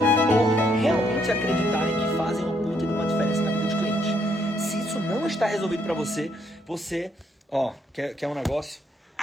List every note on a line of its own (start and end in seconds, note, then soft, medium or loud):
0.00 0.28 G#2 medium
0.00 0.10 B3 soft
0.00 0.30 B4 medium
0.00 0.24 B4 soft
0.00 0.16 G#5 medium
0.16 0.30 B3 soft
0.16 0.22 E5 medium
0.30 0.85 A2 medium
0.30 0.86 A4 medium
0.30 0.38 F#5 medium
0.44 0.67 A3 soft
0.57 0.82 C#5 soft
0.57 0.65 E5 medium
0.73 0.88 A3 soft
0.87 1.47 B1 medium
0.87 1.46 F#4 soft
0.87 1.19 B4 medium
1.03 1.26 F#3 soft
1.17 1.42 B4 soft
1.17 1.49 D#5 medium
1.34 1.48 F#3 soft
1.47 2.70 E2 soft
1.47 2.41 G#4 soft
1.47 2.10 E5 medium
1.65 1.89 G#3 soft
1.80 2.05 B4 soft
1.96 2.21 G#3 soft
2.12 2.37 E4 soft
2.26 2.52 G#3 soft
2.43 2.68 B4 soft
2.60 2.75 G#3 soft
2.73 6.26 E2 soft
2.73 5.98 G#3 soft
2.73 5.98 E5 medium
2.82 6.33 E3 soft
2.89 6.40 G#3 soft
2.96 6.47 E4 soft
3.03 6.55 B4 soft
3.10 6.61 E5 soft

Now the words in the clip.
por realmente acreditarem que fazem uma puta de uma diferença na vida dos clientes. Se isso não está resolvido para você, você, ó, quer, quer um negócio?